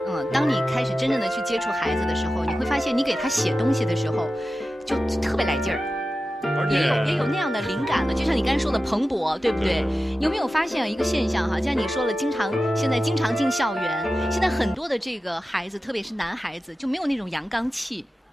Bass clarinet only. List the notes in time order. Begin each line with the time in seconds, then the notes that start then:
0.31 C3
1.84 D2
3.37 A2
4.90 D2
6.42 D3
7.95 C2
9.47 C2
10.99 D2
12.51 A2
14.03 D2